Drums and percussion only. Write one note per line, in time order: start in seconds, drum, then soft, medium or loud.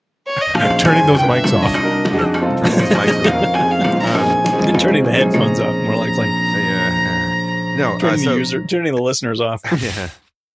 0.55 high bongo medium
0.55 high conga soft
0.55 high timbale medium
0.70 high bongo soft
0.70 high conga soft
0.70 high timbale medium
0.85 high bongo medium
0.85 high conga medium
0.85 high timbale medium
0.85 low timbale soft
0.85 claves medium
1.15 high bongo medium
1.15 high conga soft
1.15 high timbale medium
1.30 high bongo soft
1.30 high conga soft
1.44 high bongo soft
1.44 low bongo medium
1.44 high conga medium
1.44 high timbale medium
1.44 low timbale medium
1.44 claves medium
1.60 high bongo soft
1.60 high conga medium
1.74 high bongo medium
1.74 high conga soft
1.74 high timbale medium
1.74 claves medium
1.90 high bongo soft
1.90 high conga soft
2.05 high bongo medium
2.05 high conga medium
2.05 high timbale medium
2.05 low timbale medium
2.19 high conga soft
2.19 high timbale medium
2.34 high bongo medium
2.34 high conga soft
2.34 high timbale medium
2.34 claves medium
2.50 high bongo soft
2.50 high conga soft
2.65 high bongo soft
2.65 low bongo medium
2.65 high conga medium
2.65 high timbale medium
2.65 low timbale medium
2.80 high bongo soft
2.80 high conga medium
2.80 high timbale medium
2.80 claves medium
2.95 high bongo medium
2.95 high conga soft
2.95 high timbale medium
3.10 high bongo soft
3.10 high conga soft
3.10 high timbale medium
3.24 high bongo medium
3.24 high conga medium
3.24 high timbale medium
3.24 low timbale soft
3.24 claves medium
3.54 high bongo medium
3.54 high conga soft
3.54 high timbale medium
3.69 high bongo soft
3.69 high conga soft
3.84 high bongo soft
3.84 low bongo medium
3.84 high conga medium
3.84 high timbale medium
3.84 low timbale medium
3.84 claves medium
3.99 high bongo soft
3.99 high conga medium
4.15 high bongo medium
4.15 high conga soft
4.15 high timbale medium
4.15 claves medium
4.29 high bongo soft
4.29 high conga soft
4.29 high timbale medium
4.45 high bongo medium
4.45 high conga medium
4.59 high conga soft
4.59 low timbale medium
4.74 high bongo medium
4.74 high conga soft
4.74 low timbale medium
4.74 claves medium
4.88 high bongo soft
4.88 high conga soft
4.88 low timbale medium
5.05 high bongo soft
5.05 low bongo medium
5.05 high conga medium
5.19 high bongo soft
5.19 high conga medium
5.19 low timbale medium
5.19 claves medium
5.34 low bongo medium
5.34 low conga medium
5.34 low timbale medium
5.34 claves medium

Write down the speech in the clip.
Turning those mics off. Yeah, turning these mics around. Um, And turning the headphones off more likely. uh, no, uh, Turning so the user turning the listeners off. yeah.